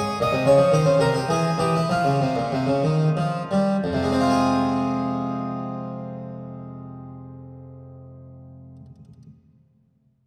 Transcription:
0.00 0.17 G#4 medium
0.20 0.32 A#2 medium
0.20 0.46 D#5 medium
0.32 0.44 C3 medium
0.46 0.58 C#3 soft
0.46 0.72 C#5 medium
0.58 0.70 F3 soft
0.72 0.84 D#3 medium
0.72 0.96 C5 medium
0.85 0.98 C#3 medium
0.99 1.19 C3 medium
0.99 1.13 A#4 medium
1.15 1.27 G4 medium
1.28 1.49 E3 soft
1.28 1.57 G#4 medium
1.58 1.79 E3 medium
1.58 1.72 G4 medium
1.75 1.88 E4 soft
1.89 2.03 F3 soft
1.89 2.70 F4 medium
2.04 2.18 C#3 soft
2.21 2.34 C3 soft
2.36 2.50 A#2 soft
2.52 2.66 C3 soft
2.67 2.82 C#3 soft
2.84 3.07 D#3 soft
3.17 3.41 F3 soft
3.51 3.75 G3 soft
3.84 8.76 F2 soft
3.93 8.85 C3 soft
4.03 8.95 G#3 soft
4.12 9.04 C4 soft
4.21 9.13 F4 soft
4.30 9.22 G#4 soft

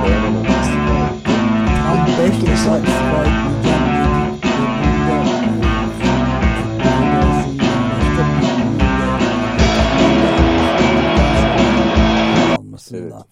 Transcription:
0.05 0.26 A1 medium
0.05 0.26 A2 loud
0.05 kick loud
0.05 open hi-hat medium
0.27 0.46 A1 medium
0.27 0.43 A2 medium
0.45 0.66 C2 medium
0.45 0.64 C3 loud
0.45 snare loud
0.45 open hi-hat medium
0.65 1.04 D2 medium
0.65 1.05 D3 medium
0.87 kick loud
0.87 open hi-hat medium
1.06 muted fingered electric bass stroke soft
1.06 muted overdriven electric guitar stroke medium
1.26 1.64 A1 medium
1.26 1.66 A2 loud
1.26 snare loud
1.26 open hi-hat medium
1.66 2.04 D2 medium
1.66 2.06 D3 loud
1.66 kick loud
1.66 open hi-hat medium
2.06 muted fingered electric bass stroke soft
2.06 muted overdriven electric guitar stroke medium
2.06 snare loud
2.06 open hi-hat medium
2.26 2.45 A1 medium
2.26 2.42 A2 medium
2.46 2.65 A1 medium
2.46 2.65 A2 loud
2.46 kick loud
2.46 open hi-hat medium
2.66 2.85 A1 medium
2.66 2.82 A2 medium
2.85 3.23 C2 medium
2.85 3.24 C3 medium
2.85 snare loud
2.85 open hi-hat medium
3.25 3.44 A1 medium
3.25 3.44 A2 loud
3.25 kick loud
3.25 open hi-hat medium
3.46 3.64 A1 medium
3.46 3.61 A2 medium
3.63 3.84 C2 loud
3.63 3.84 C3 loud
3.63 snare loud
3.63 open hi-hat medium
3.85 4.22 D2 medium
3.85 4.24 D3 loud
4.04 kick loud
4.04 open hi-hat medium
4.26 muted fingered electric bass stroke soft
4.26 muted overdriven electric guitar stroke medium
4.43 4.82 A1 medium
4.43 4.81 A2 loud
4.43 snare loud
4.43 open hi-hat medium
4.82 5.21 D2 medium
4.82 5.22 D3 loud
4.82 kick loud
4.82 open hi-hat medium
5.23 muted overdriven electric guitar stroke medium
5.23 muted fingered electric bass stroke soft
5.23 snare loud
5.23 open hi-hat medium
5.44 5.62 A1 medium
5.44 5.60 A2 medium
5.63 5.81 A1 loud
5.63 5.81 A2 loud
5.63 kick loud
5.63 open hi-hat medium
5.83 6.02 A1 medium
5.83 5.99 A2 medium
6.01 6.40 C2 medium
6.01 6.41 C3 loud
6.01 snare loud
6.01 open hi-hat medium
6.24 snare soft
6.41 6.61 A1 medium
6.41 6.59 A2 loud
6.41 kick loud
6.41 open hi-hat medium
6.61 6.81 A1 medium
6.61 6.77 A2 medium
6.80 7.01 C2 medium
6.80 7.00 C3 medium
6.80 snare loud
6.80 open hi-hat medium
7.02 7.39 D2 medium
7.02 7.40 D3 medium
7.22 kick loud
7.22 open hi-hat medium
7.40 muted overdriven electric guitar stroke medium
7.40 muted fingered electric bass stroke soft
7.61 7.98 A1 medium
7.61 8.00 A2 loud
7.61 snare loud
7.61 open hi-hat medium
8.01 8.38 D2 medium
8.01 8.39 D3 loud
8.01 kick loud
8.01 open hi-hat medium
8.39 muted overdriven electric guitar stroke medium
8.39 muted fingered electric bass stroke soft
8.39 snare loud
8.39 open hi-hat medium
8.60 8.79 A1 medium
8.60 8.76 A2 medium
8.79 9.17 C2 loud
8.79 9.18 C3 loud
8.79 kick loud
8.79 open hi-hat medium
9.18 9.56 A1 medium
9.18 9.57 A2 medium
9.18 snare loud
9.18 open hi-hat medium
9.40 snare soft
9.58 9.86 A1 medium
9.58 10.35 A2 medium
9.58 9.96 E3 medium
9.58 9.81 A3 loud
9.58 9.78 C#4 loud
9.58 kick loud
9.58 crash loud
9.58 crash medium
9.63 9.76 E4 loud
9.76 9.99 C#4 medium
9.76 10.01 E4 medium
9.76 kick medium
9.76 crash medium
9.82 9.98 A3 medium
9.96 10.25 C#2 medium
9.96 10.36 E3 medium
9.96 10.37 A3 medium
9.96 10.38 C#4 medium
9.96 snare loud
9.96 crash medium
10.01 10.40 E4 medium
10.18 crash medium
10.36 10.65 E2 loud
10.36 10.76 A2 medium
10.36 10.74 E3 loud
10.36 10.60 A3 loud
10.36 10.57 C#4 loud
10.36 kick loud
10.36 crash medium
10.41 10.54 E4 loud
10.56 10.78 C#4 medium
10.56 10.79 E4 medium
10.56 crash medium
10.60 10.77 A3 medium
10.75 11.05 D2 medium
10.75 11.14 E3 medium
10.75 11.00 A3 medium
10.75 snare loud
10.75 crash medium
10.79 10.96 C#4 medium
10.79 10.94 E4 medium
10.95 11.17 C#4 medium
10.95 11.18 E4 medium
10.95 crash medium
11.00 11.16 A3 medium
11.14 11.43 A1 medium
11.14 11.54 A2 medium
11.14 11.53 E3 medium
11.14 11.39 A3 medium
11.14 kick loud
11.14 crash medium
11.18 11.36 C#4 loud
11.18 11.33 E4 loud
11.34 11.56 C#4 medium
11.34 11.58 E4 medium
11.34 kick medium
11.34 crash medium
11.39 11.56 A3 medium
11.54 11.83 C#2 loud
11.54 11.93 E3 medium
11.54 11.95 A3 medium
11.54 11.96 C#4 medium
11.54 crash medium
11.59 11.97 E4 medium
11.59 snare loud
11.77 crash medium
11.93 12.23 A1 loud
11.93 12.33 A2 loud
11.93 12.31 E3 loud
11.93 12.17 A3 loud
11.93 12.14 C#4 loud
11.93 kick loud
11.93 crash medium
11.98 12.12 E4 loud
12.13 12.35 C#4 medium
12.13 12.37 E4 medium
12.13 crash medium
12.17 12.34 A3 medium
12.32 12.56 A1 loud
12.32 12.56 E3 medium
12.32 12.56 A3 medium
12.32 12.54 C#4 medium
12.32 crash medium
12.37 12.51 E4 medium
12.37 snare loud
12.52 12.56 E4 medium

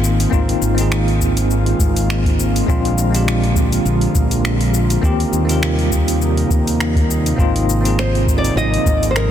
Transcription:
0.00 0.25 G#1 medium
0.00 2.64 D#3 medium
0.00 5.00 G#3 medium
0.00 0.28 A#3 medium
0.00 9.30 A#3 medium
0.00 0.29 C4 medium
0.00 2.64 C4 medium
0.00 0.30 D#4 medium
0.00 5.00 F4 medium
0.00 0.31 G#4 medium
0.04 cabasa medium
0.20 open hi-hat medium
0.20 cabasa soft
0.30 0.53 G#1 medium
0.30 0.73 A#3 medium
0.30 0.74 C4 medium
0.30 0.74 D#4 medium
0.30 0.75 F4 medium
0.30 kick loud
0.30 cabasa soft
0.49 open hi-hat soft
0.62 1.72 G#1 medium
0.62 cabasa medium
0.74 2.63 A#3 medium
0.74 2.64 C4 medium
0.74 open hi-hat medium
0.74 cabasa soft
0.79 2.65 D#4 medium
0.79 2.66 G#4 medium
0.92 finger snap loud
0.92 cabasa soft
1.08 open hi-hat soft
1.21 kick medium
1.21 cabasa medium
1.37 open hi-hat medium
1.37 cabasa soft
1.51 cabasa soft
1.66 open hi-hat soft
1.79 2.61 G#1 medium
1.79 kick loud
1.79 cabasa medium
1.96 open hi-hat soft
1.96 cabasa soft
2.10 finger snap loud
2.10 cabasa soft
2.25 kick loud
2.25 open hi-hat soft
2.40 cabasa medium
2.56 open hi-hat soft
2.56 cabasa soft
2.67 3.78 A#1 medium
2.67 5.01 D3 medium
2.67 5.01 F3 medium
2.67 3.09 G#3 medium
2.67 3.10 C4 medium
2.67 3.10 D4 medium
2.67 3.11 F4 loud
2.67 kick loud
2.67 cabasa soft
2.85 open hi-hat soft
2.98 cabasa medium
3.10 4.99 G#3 medium
3.10 5.00 C4 medium
3.15 5.01 D4 medium
3.15 5.01 G4 medium
3.15 open hi-hat medium
3.15 cabasa soft
3.28 finger snap loud
3.28 cabasa soft
3.44 open hi-hat soft
3.56 kick medium
3.56 cabasa medium
3.72 open hi-hat soft
3.72 cabasa soft
3.85 4.06 A#1 medium
3.85 cabasa soft
4.01 open hi-hat soft
4.15 4.96 A#1 medium
4.15 kick loud
4.15 cabasa medium
4.31 open hi-hat soft
4.31 cabasa soft
4.45 finger snap medium
4.45 cabasa soft
4.61 open hi-hat soft
4.74 cabasa medium
4.90 open hi-hat medium
4.90 cabasa soft
5.02 5.23 D#2 medium
5.02 9.30 C3 medium
5.02 7.36 D#3 medium
5.02 7.36 G3 medium
5.02 5.44 A#3 medium
5.02 5.45 C4 medium
5.02 9.30 D#4 medium
5.02 5.45 F4 medium
5.02 5.46 G4 loud
5.02 kick loud
5.02 cabasa soft
5.20 open hi-hat soft
5.33 6.43 D#2 medium
5.33 cabasa medium
5.45 7.34 A#3 medium
5.45 7.35 C4 medium
5.45 7.35 F4 medium
5.49 7.37 A#4 medium
5.49 open hi-hat medium
5.49 cabasa soft
5.63 finger snap loud
5.63 cabasa soft
5.79 open hi-hat soft
5.91 kick medium
5.91 cabasa medium
6.08 open hi-hat medium
6.08 cabasa soft
6.22 cabasa soft
6.37 open hi-hat soft
6.50 7.31 D#2 medium
6.50 kick loud
6.50 cabasa medium
6.67 open hi-hat soft
6.67 cabasa soft
6.80 finger snap medium
6.80 cabasa soft
6.96 kick loud
6.96 open hi-hat soft
7.11 cabasa medium
7.26 open hi-hat soft
7.26 cabasa soft
7.36 8.49 G#1 medium
7.36 9.30 F3 medium
7.36 9.30 G#3 medium
7.36 7.79 A#3 medium
7.36 7.80 C4 medium
7.36 7.80 D#4 medium
7.36 7.81 F4 loud
7.36 kick loud
7.36 cabasa soft
7.56 open hi-hat soft
7.69 cabasa medium
7.81 9.30 A#3 medium
7.81 9.30 C4 medium
7.85 9.30 D#4 medium
7.85 9.30 G#4 medium
7.85 open hi-hat medium
7.85 cabasa soft
7.99 8.37 C5 medium
7.99 finger snap loud
7.99 cabasa soft
8.15 open hi-hat soft
8.27 kick medium
8.27 cabasa medium
8.38 8.57 D5 loud
8.45 open hi-hat medium
8.45 cabasa soft
8.55 8.76 G#1 medium
8.55 9.06 D#5 loud
8.55 cabasa soft
8.74 open hi-hat soft
8.86 9.30 G#1 medium
8.86 kick loud
8.86 cabasa medium
9.03 open hi-hat soft
9.03 cabasa soft
9.11 9.16 C5 medium
9.16 9.30 A#4 medium
9.16 finger snap medium
9.16 cabasa soft

